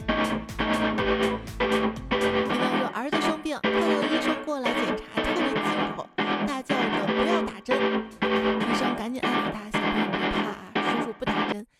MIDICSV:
0, 0, Header, 1, 2, 480
1, 0, Start_track
1, 0, Tempo, 381194
1, 1235, Time_signature, 4, 2, 24, 8
1, 14510, End_track
2, 0, Start_track
2, 0, Title_t, "Overdriven electric guitar"
2, 0, Program_c, 0, 29
2, 112, Note_on_c, 0, 63, 87
2, 117, Note_on_c, 0, 61, 89
2, 120, Note_on_c, 0, 57, 68
2, 128, Note_on_c, 0, 47, 73
2, 370, Note_off_c, 0, 63, 0
2, 372, Note_off_c, 0, 61, 0
2, 374, Note_off_c, 0, 57, 0
2, 378, Note_off_c, 0, 47, 0
2, 745, Note_on_c, 0, 47, 85
2, 755, Note_on_c, 0, 57, 92
2, 755, Note_on_c, 0, 61, 98
2, 764, Note_on_c, 0, 63, 90
2, 1116, Note_off_c, 0, 47, 0
2, 1121, Note_off_c, 0, 57, 0
2, 1121, Note_off_c, 0, 61, 0
2, 1125, Note_off_c, 0, 63, 0
2, 1237, Note_on_c, 0, 57, 85
2, 1240, Note_on_c, 0, 61, 76
2, 1245, Note_on_c, 0, 67, 89
2, 1249, Note_on_c, 0, 71, 86
2, 1602, Note_off_c, 0, 57, 0
2, 1604, Note_off_c, 0, 61, 0
2, 1606, Note_off_c, 0, 67, 0
2, 1608, Note_off_c, 0, 71, 0
2, 2020, Note_on_c, 0, 71, 85
2, 2024, Note_on_c, 0, 67, 90
2, 2031, Note_on_c, 0, 61, 76
2, 2035, Note_on_c, 0, 57, 77
2, 2284, Note_off_c, 0, 71, 0
2, 2287, Note_off_c, 0, 67, 0
2, 2290, Note_off_c, 0, 61, 0
2, 2292, Note_off_c, 0, 57, 0
2, 2662, Note_on_c, 0, 57, 86
2, 2664, Note_on_c, 0, 61, 94
2, 2673, Note_on_c, 0, 67, 98
2, 2676, Note_on_c, 0, 71, 101
2, 3035, Note_off_c, 0, 57, 0
2, 3036, Note_off_c, 0, 61, 0
2, 3040, Note_off_c, 0, 67, 0
2, 3042, Note_off_c, 0, 71, 0
2, 3146, Note_on_c, 0, 52, 89
2, 3150, Note_on_c, 0, 56, 87
2, 3153, Note_on_c, 0, 62, 90
2, 3158, Note_on_c, 0, 66, 92
2, 3517, Note_off_c, 0, 52, 0
2, 3519, Note_off_c, 0, 56, 0
2, 3521, Note_off_c, 0, 62, 0
2, 3523, Note_off_c, 0, 66, 0
2, 3938, Note_on_c, 0, 66, 89
2, 3943, Note_on_c, 0, 62, 80
2, 3946, Note_on_c, 0, 56, 86
2, 3951, Note_on_c, 0, 52, 73
2, 4108, Note_off_c, 0, 66, 0
2, 4111, Note_off_c, 0, 62, 0
2, 4113, Note_off_c, 0, 56, 0
2, 4115, Note_off_c, 0, 52, 0
2, 4584, Note_on_c, 0, 57, 92
2, 4588, Note_on_c, 0, 61, 90
2, 4594, Note_on_c, 0, 67, 105
2, 4597, Note_on_c, 0, 71, 97
2, 4956, Note_off_c, 0, 57, 0
2, 4958, Note_off_c, 0, 61, 0
2, 4961, Note_off_c, 0, 67, 0
2, 4962, Note_off_c, 0, 71, 0
2, 5064, Note_on_c, 0, 59, 95
2, 5072, Note_on_c, 0, 63, 96
2, 5076, Note_on_c, 0, 69, 88
2, 5084, Note_on_c, 0, 73, 97
2, 5436, Note_off_c, 0, 59, 0
2, 5440, Note_off_c, 0, 63, 0
2, 5442, Note_off_c, 0, 69, 0
2, 5446, Note_off_c, 0, 73, 0
2, 5868, Note_on_c, 0, 73, 94
2, 5873, Note_on_c, 0, 69, 91
2, 5875, Note_on_c, 0, 63, 81
2, 5880, Note_on_c, 0, 59, 74
2, 6128, Note_off_c, 0, 73, 0
2, 6131, Note_off_c, 0, 69, 0
2, 6132, Note_off_c, 0, 63, 0
2, 6135, Note_off_c, 0, 59, 0
2, 6512, Note_on_c, 0, 59, 85
2, 6516, Note_on_c, 0, 63, 84
2, 6522, Note_on_c, 0, 69, 104
2, 6524, Note_on_c, 0, 73, 92
2, 6880, Note_off_c, 0, 59, 0
2, 6882, Note_off_c, 0, 63, 0
2, 6884, Note_off_c, 0, 69, 0
2, 6886, Note_off_c, 0, 73, 0
2, 6995, Note_on_c, 0, 52, 85
2, 7001, Note_on_c, 0, 56, 81
2, 7006, Note_on_c, 0, 62, 87
2, 7013, Note_on_c, 0, 66, 83
2, 7361, Note_off_c, 0, 52, 0
2, 7364, Note_off_c, 0, 56, 0
2, 7367, Note_off_c, 0, 62, 0
2, 7370, Note_off_c, 0, 66, 0
2, 7789, Note_on_c, 0, 66, 83
2, 7798, Note_on_c, 0, 62, 79
2, 7802, Note_on_c, 0, 56, 80
2, 7807, Note_on_c, 0, 52, 66
2, 8049, Note_off_c, 0, 66, 0
2, 8053, Note_off_c, 0, 62, 0
2, 8056, Note_off_c, 0, 56, 0
2, 8058, Note_off_c, 0, 52, 0
2, 8435, Note_on_c, 0, 52, 89
2, 8438, Note_on_c, 0, 56, 97
2, 8440, Note_on_c, 0, 62, 101
2, 8450, Note_on_c, 0, 66, 93
2, 8801, Note_off_c, 0, 52, 0
2, 8803, Note_off_c, 0, 56, 0
2, 8804, Note_off_c, 0, 62, 0
2, 8809, Note_off_c, 0, 66, 0
2, 8910, Note_on_c, 0, 57, 77
2, 8916, Note_on_c, 0, 61, 83
2, 8923, Note_on_c, 0, 67, 79
2, 8927, Note_on_c, 0, 71, 89
2, 9279, Note_off_c, 0, 57, 0
2, 9282, Note_off_c, 0, 61, 0
2, 9285, Note_off_c, 0, 67, 0
2, 9287, Note_off_c, 0, 71, 0
2, 9713, Note_on_c, 0, 71, 83
2, 9721, Note_on_c, 0, 67, 84
2, 9725, Note_on_c, 0, 61, 77
2, 9733, Note_on_c, 0, 57, 70
2, 9971, Note_off_c, 0, 71, 0
2, 9975, Note_off_c, 0, 67, 0
2, 9977, Note_off_c, 0, 61, 0
2, 9981, Note_off_c, 0, 57, 0
2, 10352, Note_on_c, 0, 57, 88
2, 10357, Note_on_c, 0, 61, 87
2, 10362, Note_on_c, 0, 67, 97
2, 10369, Note_on_c, 0, 71, 98
2, 10720, Note_off_c, 0, 57, 0
2, 10722, Note_off_c, 0, 61, 0
2, 10725, Note_off_c, 0, 67, 0
2, 10728, Note_off_c, 0, 71, 0
2, 10835, Note_on_c, 0, 52, 88
2, 10838, Note_on_c, 0, 56, 84
2, 10844, Note_on_c, 0, 62, 95
2, 10848, Note_on_c, 0, 66, 94
2, 11201, Note_off_c, 0, 52, 0
2, 11202, Note_off_c, 0, 56, 0
2, 11205, Note_off_c, 0, 62, 0
2, 11207, Note_off_c, 0, 66, 0
2, 11627, Note_on_c, 0, 66, 91
2, 11636, Note_on_c, 0, 62, 87
2, 11639, Note_on_c, 0, 56, 81
2, 11640, Note_on_c, 0, 52, 73
2, 11887, Note_off_c, 0, 66, 0
2, 11892, Note_off_c, 0, 62, 0
2, 11893, Note_off_c, 0, 56, 0
2, 11894, Note_off_c, 0, 52, 0
2, 12266, Note_on_c, 0, 52, 89
2, 12272, Note_on_c, 0, 56, 86
2, 12277, Note_on_c, 0, 62, 98
2, 12284, Note_on_c, 0, 66, 94
2, 12636, Note_off_c, 0, 52, 0
2, 12639, Note_off_c, 0, 56, 0
2, 12642, Note_off_c, 0, 62, 0
2, 12645, Note_off_c, 0, 66, 0
2, 12753, Note_on_c, 0, 52, 75
2, 12756, Note_on_c, 0, 56, 78
2, 12756, Note_on_c, 0, 62, 86
2, 12767, Note_on_c, 0, 66, 95
2, 13119, Note_off_c, 0, 52, 0
2, 13121, Note_off_c, 0, 56, 0
2, 13121, Note_off_c, 0, 62, 0
2, 13126, Note_off_c, 0, 66, 0
2, 13544, Note_on_c, 0, 66, 85
2, 13550, Note_on_c, 0, 62, 81
2, 13554, Note_on_c, 0, 56, 75
2, 13557, Note_on_c, 0, 52, 67
2, 13806, Note_off_c, 0, 66, 0
2, 13809, Note_off_c, 0, 62, 0
2, 13810, Note_off_c, 0, 56, 0
2, 13812, Note_off_c, 0, 52, 0
2, 14190, Note_on_c, 0, 52, 79
2, 14195, Note_on_c, 0, 56, 91
2, 14200, Note_on_c, 0, 62, 92
2, 14204, Note_on_c, 0, 66, 98
2, 14510, Note_off_c, 0, 52, 0
2, 14510, Note_off_c, 0, 56, 0
2, 14510, Note_off_c, 0, 62, 0
2, 14510, Note_off_c, 0, 66, 0
2, 14510, End_track
0, 0, End_of_file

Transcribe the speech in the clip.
因为我说儿子生病，看到医生过来检查，特别惊恐，大叫着不要打针。医生赶紧安抚他：“小朋友别怕啊，叔叔不打针。